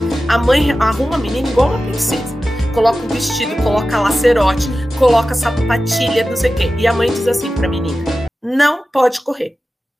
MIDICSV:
0, 0, Header, 1, 8, 480
1, 0, Start_track
1, 0, Key_signature, 3, "major"
1, 0, Tempo, 496689
1, 1541, Time_signature, 4, 2, 24, 8
1, 8000, End_track
2, 0, Start_track
2, 0, Title_t, "Harmonica"
2, 0, Program_c, 0, 22
2, 7800, Note_on_c, 0, 71, 72
2, 7800, Note_on_c, 0, 73, 72
2, 7800, Note_on_c, 0, 76, 103
2, 7870, Note_off_c, 0, 71, 0
2, 7883, Note_off_c, 0, 73, 0
2, 7999, Note_off_c, 0, 76, 0
2, 8000, End_track
3, 0, Start_track
3, 0, Title_t, "Electric slide guitar"
3, 0, Program_c, 1, 29
3, 0, Note_on_c, 1, 64, 84
3, 722, Note_off_c, 1, 64, 0
3, 2382, Note_on_c, 1, 69, 79
3, 2854, Note_off_c, 1, 69, 0
3, 2854, Note_on_c, 1, 64, 65
3, 3149, Note_off_c, 1, 64, 0
3, 3187, Note_on_c, 1, 69, 74
3, 3320, Note_off_c, 1, 69, 0
3, 3332, Note_on_c, 1, 64, 97
3, 3628, Note_off_c, 1, 64, 0
3, 3672, Note_on_c, 1, 62, 93
3, 4579, Note_off_c, 1, 62, 0
3, 5247, Note_on_c, 1, 74, 94
3, 5390, Note_off_c, 1, 74, 0
3, 5418, Note_on_c, 1, 69, 87
3, 5711, Note_off_c, 1, 69, 0
3, 5715, Note_on_c, 1, 76, 86
3, 6019, Note_off_c, 1, 76, 0
3, 6054, Note_on_c, 1, 72, 71
3, 6349, Note_off_c, 1, 72, 0
3, 6385, Note_on_c, 1, 69, 85
3, 6674, Note_off_c, 1, 69, 0
3, 6714, Note_on_c, 1, 67, 79
3, 7154, Note_off_c, 1, 67, 0
3, 7179, Note_on_c, 1, 61, 85
3, 7626, Note_off_c, 1, 61, 0
3, 8000, End_track
4, 0, Start_track
4, 0, Title_t, "Grand piano"
4, 0, Program_c, 2, 0
4, 557, Note_on_c, 2, 52, 78
4, 565, Note_on_c, 2, 57, 63
4, 567, Note_on_c, 2, 61, 71
4, 568, Note_on_c, 2, 64, 70
4, 582, Note_on_c, 2, 69, 78
4, 853, Note_off_c, 2, 52, 0
4, 857, Note_off_c, 2, 57, 0
4, 858, Note_off_c, 2, 61, 0
4, 859, Note_off_c, 2, 64, 0
4, 865, Note_off_c, 2, 69, 0
4, 1520, Note_on_c, 2, 57, 65
4, 1522, Note_on_c, 2, 54, 62
4, 1525, Note_on_c, 2, 62, 62
4, 1533, Note_on_c, 2, 66, 61
4, 1533, Note_on_c, 2, 69, 75
4, 1815, Note_off_c, 2, 57, 0
4, 1816, Note_off_c, 2, 54, 0
4, 1817, Note_off_c, 2, 62, 0
4, 1821, Note_off_c, 2, 66, 0
4, 1821, Note_off_c, 2, 69, 0
4, 2001, Note_on_c, 2, 54, 62
4, 2006, Note_on_c, 2, 57, 53
4, 2012, Note_on_c, 2, 62, 52
4, 2015, Note_on_c, 2, 66, 54
4, 2017, Note_on_c, 2, 71, 64
4, 2295, Note_off_c, 2, 54, 0
4, 2298, Note_off_c, 2, 57, 0
4, 2301, Note_off_c, 2, 62, 0
4, 2302, Note_off_c, 2, 66, 0
4, 2303, Note_off_c, 2, 71, 0
4, 3445, Note_on_c, 2, 54, 65
4, 3453, Note_on_c, 2, 57, 68
4, 3453, Note_on_c, 2, 66, 66
4, 3455, Note_on_c, 2, 62, 62
4, 3465, Note_on_c, 2, 69, 76
4, 3738, Note_off_c, 2, 54, 0
4, 3742, Note_off_c, 2, 57, 0
4, 3742, Note_off_c, 2, 62, 0
4, 3742, Note_off_c, 2, 66, 0
4, 3747, Note_off_c, 2, 69, 0
4, 3940, Note_on_c, 2, 54, 63
4, 3944, Note_on_c, 2, 57, 56
4, 3948, Note_on_c, 2, 62, 56
4, 3956, Note_on_c, 2, 66, 60
4, 3956, Note_on_c, 2, 69, 66
4, 4225, Note_off_c, 2, 54, 0
4, 4227, Note_off_c, 2, 57, 0
4, 4229, Note_off_c, 2, 62, 0
4, 4233, Note_off_c, 2, 66, 0
4, 4233, Note_off_c, 2, 69, 0
4, 5369, Note_on_c, 2, 52, 62
4, 5373, Note_on_c, 2, 57, 59
4, 5375, Note_on_c, 2, 61, 58
4, 5382, Note_on_c, 2, 64, 56
4, 5384, Note_on_c, 2, 69, 67
4, 6108, Note_off_c, 2, 52, 0
4, 6110, Note_off_c, 2, 57, 0
4, 6111, Note_off_c, 2, 61, 0
4, 6114, Note_off_c, 2, 64, 0
4, 6115, Note_off_c, 2, 69, 0
4, 7302, Note_on_c, 2, 52, 73
4, 7306, Note_on_c, 2, 57, 63
4, 7314, Note_on_c, 2, 61, 66
4, 7314, Note_on_c, 2, 64, 68
4, 7318, Note_on_c, 2, 69, 82
4, 7586, Note_off_c, 2, 52, 0
4, 7588, Note_off_c, 2, 57, 0
4, 7591, Note_off_c, 2, 61, 0
4, 7591, Note_off_c, 2, 64, 0
4, 7594, Note_off_c, 2, 69, 0
4, 8000, End_track
5, 0, Start_track
5, 0, Title_t, "Clean electric guitar"
5, 0, Program_c, 3, 27
5, 115, Note_on_c, 3, 45, 80
5, 126, Note_on_c, 3, 54, 83
5, 392, Note_off_c, 3, 45, 0
5, 397, Note_off_c, 3, 54, 0
5, 432, Note_on_c, 3, 45, 71
5, 442, Note_on_c, 3, 54, 76
5, 572, Note_off_c, 3, 45, 0
5, 578, Note_off_c, 3, 54, 0
5, 604, Note_on_c, 3, 45, 72
5, 606, Note_on_c, 3, 55, 88
5, 877, Note_off_c, 3, 45, 0
5, 877, Note_off_c, 3, 55, 0
5, 909, Note_on_c, 3, 45, 67
5, 913, Note_on_c, 3, 55, 85
5, 1051, Note_off_c, 3, 45, 0
5, 1053, Note_off_c, 3, 55, 0
5, 1070, Note_on_c, 3, 45, 82
5, 1074, Note_on_c, 3, 54, 83
5, 1350, Note_off_c, 3, 45, 0
5, 1352, Note_off_c, 3, 54, 0
5, 1390, Note_on_c, 3, 45, 67
5, 1394, Note_on_c, 3, 54, 77
5, 1532, Note_off_c, 3, 45, 0
5, 1534, Note_off_c, 3, 54, 0
5, 1557, Note_on_c, 3, 50, 82
5, 1560, Note_on_c, 3, 57, 77
5, 1833, Note_off_c, 3, 50, 0
5, 1835, Note_off_c, 3, 57, 0
5, 1866, Note_on_c, 3, 50, 69
5, 1871, Note_on_c, 3, 57, 84
5, 2010, Note_off_c, 3, 50, 0
5, 2012, Note_off_c, 3, 57, 0
5, 2021, Note_on_c, 3, 50, 83
5, 2029, Note_on_c, 3, 59, 88
5, 2306, Note_off_c, 3, 50, 0
5, 2309, Note_off_c, 3, 59, 0
5, 2348, Note_on_c, 3, 50, 65
5, 2353, Note_on_c, 3, 59, 77
5, 2491, Note_off_c, 3, 50, 0
5, 2493, Note_off_c, 3, 59, 0
5, 2509, Note_on_c, 3, 50, 74
5, 2514, Note_on_c, 3, 60, 84
5, 2790, Note_off_c, 3, 50, 0
5, 2792, Note_off_c, 3, 60, 0
5, 2814, Note_on_c, 3, 50, 69
5, 2824, Note_on_c, 3, 60, 76
5, 2964, Note_off_c, 3, 50, 0
5, 2969, Note_off_c, 3, 60, 0
5, 2981, Note_on_c, 3, 50, 85
5, 2991, Note_on_c, 3, 59, 88
5, 3265, Note_off_c, 3, 50, 0
5, 3270, Note_off_c, 3, 59, 0
5, 3306, Note_on_c, 3, 50, 73
5, 3310, Note_on_c, 3, 59, 77
5, 3450, Note_off_c, 3, 50, 0
5, 3452, Note_off_c, 3, 59, 0
5, 3469, Note_on_c, 3, 50, 77
5, 3470, Note_on_c, 3, 57, 99
5, 3749, Note_off_c, 3, 50, 0
5, 3750, Note_off_c, 3, 57, 0
5, 3773, Note_on_c, 3, 50, 70
5, 3777, Note_on_c, 3, 57, 74
5, 3923, Note_off_c, 3, 50, 0
5, 3926, Note_off_c, 3, 57, 0
5, 3947, Note_on_c, 3, 50, 78
5, 3951, Note_on_c, 3, 59, 86
5, 4228, Note_off_c, 3, 50, 0
5, 4230, Note_off_c, 3, 59, 0
5, 4269, Note_on_c, 3, 50, 63
5, 4272, Note_on_c, 3, 59, 83
5, 4411, Note_off_c, 3, 50, 0
5, 4413, Note_off_c, 3, 59, 0
5, 4429, Note_on_c, 3, 50, 75
5, 4432, Note_on_c, 3, 60, 87
5, 4709, Note_off_c, 3, 50, 0
5, 4711, Note_off_c, 3, 60, 0
5, 4751, Note_on_c, 3, 50, 80
5, 4754, Note_on_c, 3, 60, 85
5, 4893, Note_off_c, 3, 50, 0
5, 4894, Note_off_c, 3, 60, 0
5, 4913, Note_on_c, 3, 50, 82
5, 4917, Note_on_c, 3, 59, 94
5, 5191, Note_off_c, 3, 50, 0
5, 5193, Note_off_c, 3, 59, 0
5, 5230, Note_on_c, 3, 50, 75
5, 5232, Note_on_c, 3, 59, 85
5, 5372, Note_off_c, 3, 50, 0
5, 5373, Note_off_c, 3, 59, 0
5, 5390, Note_on_c, 3, 45, 78
5, 5395, Note_on_c, 3, 52, 91
5, 5670, Note_off_c, 3, 45, 0
5, 5672, Note_off_c, 3, 52, 0
5, 5696, Note_on_c, 3, 45, 67
5, 5701, Note_on_c, 3, 52, 83
5, 5845, Note_off_c, 3, 45, 0
5, 5847, Note_off_c, 3, 52, 0
5, 5867, Note_on_c, 3, 45, 80
5, 5867, Note_on_c, 3, 54, 84
5, 6148, Note_off_c, 3, 45, 0
5, 6148, Note_off_c, 3, 54, 0
5, 6176, Note_on_c, 3, 45, 72
5, 6181, Note_on_c, 3, 54, 84
5, 6325, Note_off_c, 3, 45, 0
5, 6327, Note_off_c, 3, 54, 0
5, 6349, Note_on_c, 3, 45, 77
5, 6355, Note_on_c, 3, 55, 90
5, 6629, Note_off_c, 3, 45, 0
5, 6632, Note_off_c, 3, 55, 0
5, 6670, Note_on_c, 3, 45, 70
5, 6678, Note_on_c, 3, 55, 74
5, 6812, Note_off_c, 3, 45, 0
5, 6816, Note_off_c, 3, 55, 0
5, 6843, Note_on_c, 3, 45, 83
5, 6844, Note_on_c, 3, 54, 87
5, 7116, Note_off_c, 3, 45, 0
5, 7117, Note_off_c, 3, 54, 0
5, 7150, Note_on_c, 3, 45, 68
5, 7156, Note_on_c, 3, 54, 76
5, 7292, Note_off_c, 3, 45, 0
5, 7295, Note_off_c, 3, 54, 0
5, 7320, Note_on_c, 3, 45, 74
5, 7329, Note_on_c, 3, 52, 85
5, 7595, Note_off_c, 3, 45, 0
5, 7599, Note_off_c, 3, 52, 0
5, 7637, Note_on_c, 3, 45, 80
5, 7639, Note_on_c, 3, 52, 88
5, 7775, Note_off_c, 3, 45, 0
5, 7776, Note_off_c, 3, 52, 0
5, 7799, Note_on_c, 3, 45, 81
5, 7806, Note_on_c, 3, 54, 84
5, 8000, Note_off_c, 3, 45, 0
5, 8000, Note_off_c, 3, 54, 0
5, 8000, End_track
6, 0, Start_track
6, 0, Title_t, "Fingered electric bass"
6, 0, Program_c, 4, 33
6, 109, Note_on_c, 4, 38, 96
6, 571, Note_off_c, 4, 38, 0
6, 584, Note_on_c, 4, 37, 82
6, 1049, Note_off_c, 4, 37, 0
6, 1073, Note_on_c, 4, 35, 79
6, 1533, Note_off_c, 4, 35, 0
6, 1544, Note_on_c, 4, 33, 79
6, 2009, Note_off_c, 4, 33, 0
6, 2020, Note_on_c, 4, 31, 91
6, 2314, Note_off_c, 4, 31, 0
6, 2507, Note_on_c, 4, 30, 81
6, 2970, Note_off_c, 4, 30, 0
6, 2995, Note_on_c, 4, 32, 77
6, 3282, Note_off_c, 4, 32, 0
6, 3467, Note_on_c, 4, 33, 78
6, 3930, Note_off_c, 4, 33, 0
6, 3948, Note_on_c, 4, 35, 90
6, 4411, Note_off_c, 4, 35, 0
6, 4423, Note_on_c, 4, 37, 85
6, 4888, Note_off_c, 4, 37, 0
6, 4908, Note_on_c, 4, 38, 90
6, 5371, Note_off_c, 4, 38, 0
6, 5386, Note_on_c, 4, 45, 81
6, 5850, Note_off_c, 4, 45, 0
6, 5856, Note_on_c, 4, 42, 91
6, 6325, Note_off_c, 4, 42, 0
6, 6350, Note_on_c, 4, 40, 82
6, 6811, Note_off_c, 4, 40, 0
6, 6836, Note_on_c, 4, 42, 77
6, 7123, Note_off_c, 4, 42, 0
6, 7311, Note_on_c, 4, 40, 81
6, 7772, Note_off_c, 4, 40, 0
6, 7794, Note_on_c, 4, 38, 94
6, 8000, Note_off_c, 4, 38, 0
6, 8000, End_track
7, 0, Start_track
7, 0, Title_t, "Muted fingered electric bass strokes"
7, 7148, Note_on_c, 9, 29, 39
7, 7245, Note_off_c, 9, 29, 0
7, 8000, End_track
8, 0, Start_track
8, 0, Title_t, "Drums"
8, 99, Note_on_c, 9, 42, 75
8, 113, Note_on_c, 9, 38, 108
8, 196, Note_off_c, 9, 42, 0
8, 209, Note_off_c, 9, 38, 0
8, 417, Note_on_c, 9, 42, 61
8, 419, Note_on_c, 9, 36, 76
8, 430, Note_on_c, 9, 38, 31
8, 513, Note_off_c, 9, 42, 0
8, 515, Note_off_c, 9, 36, 0
8, 527, Note_off_c, 9, 38, 0
8, 580, Note_on_c, 9, 42, 77
8, 583, Note_on_c, 9, 36, 100
8, 594, Note_on_c, 9, 38, 31
8, 677, Note_off_c, 9, 42, 0
8, 680, Note_off_c, 9, 36, 0
8, 690, Note_off_c, 9, 38, 0
8, 891, Note_on_c, 9, 42, 57
8, 905, Note_on_c, 9, 38, 32
8, 988, Note_off_c, 9, 42, 0
8, 1001, Note_off_c, 9, 38, 0
8, 1071, Note_on_c, 9, 38, 58
8, 1167, Note_off_c, 9, 38, 0
8, 1229, Note_on_c, 9, 38, 62
8, 1326, Note_off_c, 9, 38, 0
8, 1392, Note_on_c, 9, 38, 89
8, 1489, Note_off_c, 9, 38, 0
8, 1538, Note_on_c, 9, 42, 85
8, 1538, Note_on_c, 9, 49, 73
8, 1543, Note_on_c, 9, 36, 93
8, 1634, Note_off_c, 9, 42, 0
8, 1634, Note_off_c, 9, 49, 0
8, 1639, Note_off_c, 9, 36, 0
8, 1867, Note_on_c, 9, 42, 61
8, 1881, Note_on_c, 9, 38, 35
8, 1964, Note_off_c, 9, 42, 0
8, 1978, Note_off_c, 9, 38, 0
8, 2032, Note_on_c, 9, 42, 77
8, 2046, Note_on_c, 9, 38, 100
8, 2129, Note_off_c, 9, 42, 0
8, 2143, Note_off_c, 9, 38, 0
8, 2343, Note_on_c, 9, 36, 75
8, 2346, Note_on_c, 9, 42, 58
8, 2360, Note_on_c, 9, 38, 33
8, 2439, Note_off_c, 9, 36, 0
8, 2443, Note_off_c, 9, 42, 0
8, 2456, Note_off_c, 9, 38, 0
8, 2506, Note_on_c, 9, 36, 98
8, 2510, Note_on_c, 9, 42, 74
8, 2603, Note_off_c, 9, 36, 0
8, 2607, Note_off_c, 9, 42, 0
8, 2830, Note_on_c, 9, 42, 57
8, 2844, Note_on_c, 9, 38, 30
8, 2927, Note_off_c, 9, 42, 0
8, 2940, Note_off_c, 9, 38, 0
8, 2988, Note_on_c, 9, 42, 67
8, 3002, Note_on_c, 9, 38, 102
8, 3085, Note_off_c, 9, 42, 0
8, 3098, Note_off_c, 9, 38, 0
8, 3306, Note_on_c, 9, 42, 52
8, 3319, Note_on_c, 9, 38, 32
8, 3402, Note_off_c, 9, 42, 0
8, 3416, Note_off_c, 9, 38, 0
8, 3462, Note_on_c, 9, 36, 101
8, 3466, Note_on_c, 9, 42, 67
8, 3479, Note_on_c, 9, 38, 31
8, 3559, Note_off_c, 9, 36, 0
8, 3562, Note_off_c, 9, 42, 0
8, 3576, Note_off_c, 9, 38, 0
8, 3775, Note_on_c, 9, 42, 59
8, 3788, Note_on_c, 9, 38, 32
8, 3871, Note_off_c, 9, 42, 0
8, 3885, Note_off_c, 9, 38, 0
8, 3942, Note_on_c, 9, 42, 72
8, 3955, Note_on_c, 9, 38, 109
8, 4039, Note_off_c, 9, 42, 0
8, 4052, Note_off_c, 9, 38, 0
8, 4258, Note_on_c, 9, 36, 74
8, 4260, Note_on_c, 9, 42, 59
8, 4273, Note_on_c, 9, 38, 31
8, 4354, Note_off_c, 9, 36, 0
8, 4356, Note_off_c, 9, 42, 0
8, 4370, Note_off_c, 9, 38, 0
8, 4418, Note_on_c, 9, 42, 77
8, 4423, Note_on_c, 9, 36, 102
8, 4431, Note_on_c, 9, 38, 33
8, 4515, Note_off_c, 9, 42, 0
8, 4519, Note_off_c, 9, 36, 0
8, 4528, Note_off_c, 9, 38, 0
8, 4739, Note_on_c, 9, 42, 63
8, 4753, Note_on_c, 9, 38, 34
8, 4836, Note_off_c, 9, 42, 0
8, 4849, Note_off_c, 9, 38, 0
8, 4908, Note_on_c, 9, 42, 80
8, 4921, Note_on_c, 9, 38, 104
8, 5004, Note_off_c, 9, 42, 0
8, 5018, Note_off_c, 9, 38, 0
8, 5222, Note_on_c, 9, 42, 59
8, 5236, Note_on_c, 9, 38, 32
8, 5319, Note_off_c, 9, 42, 0
8, 5332, Note_off_c, 9, 38, 0
8, 5382, Note_on_c, 9, 42, 75
8, 5386, Note_on_c, 9, 36, 107
8, 5479, Note_off_c, 9, 42, 0
8, 5482, Note_off_c, 9, 36, 0
8, 5700, Note_on_c, 9, 42, 64
8, 5713, Note_on_c, 9, 38, 34
8, 5796, Note_off_c, 9, 42, 0
8, 5810, Note_off_c, 9, 38, 0
8, 5864, Note_on_c, 9, 42, 82
8, 5878, Note_on_c, 9, 38, 103
8, 5961, Note_off_c, 9, 42, 0
8, 5974, Note_off_c, 9, 38, 0
8, 6186, Note_on_c, 9, 36, 74
8, 6188, Note_on_c, 9, 42, 61
8, 6202, Note_on_c, 9, 38, 33
8, 6282, Note_off_c, 9, 36, 0
8, 6285, Note_off_c, 9, 42, 0
8, 6298, Note_off_c, 9, 38, 0
8, 6348, Note_on_c, 9, 36, 102
8, 6348, Note_on_c, 9, 42, 76
8, 6362, Note_on_c, 9, 38, 31
8, 6445, Note_off_c, 9, 36, 0
8, 6445, Note_off_c, 9, 42, 0
8, 6459, Note_off_c, 9, 38, 0
8, 6669, Note_on_c, 9, 42, 62
8, 6682, Note_on_c, 9, 38, 34
8, 6765, Note_off_c, 9, 42, 0
8, 6779, Note_off_c, 9, 38, 0
8, 6838, Note_on_c, 9, 42, 77
8, 6852, Note_on_c, 9, 38, 103
8, 6935, Note_off_c, 9, 42, 0
8, 6949, Note_off_c, 9, 38, 0
8, 7158, Note_on_c, 9, 42, 55
8, 7172, Note_on_c, 9, 38, 29
8, 7255, Note_off_c, 9, 42, 0
8, 7268, Note_off_c, 9, 38, 0
8, 7309, Note_on_c, 9, 42, 71
8, 7310, Note_on_c, 9, 36, 93
8, 7406, Note_off_c, 9, 36, 0
8, 7406, Note_off_c, 9, 42, 0
8, 7618, Note_on_c, 9, 42, 55
8, 7631, Note_on_c, 9, 38, 34
8, 7715, Note_off_c, 9, 42, 0
8, 7728, Note_off_c, 9, 38, 0
8, 7786, Note_on_c, 9, 42, 73
8, 7800, Note_on_c, 9, 38, 97
8, 7883, Note_off_c, 9, 42, 0
8, 7896, Note_off_c, 9, 38, 0
8, 8000, End_track
0, 0, End_of_file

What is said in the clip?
A mãe arruma a menina igual uma princesa. Coloca um vestido, coloca lacerote, coloca sapatilha, não sei o quê. E a mãe diz assim para a menina: não pode correr,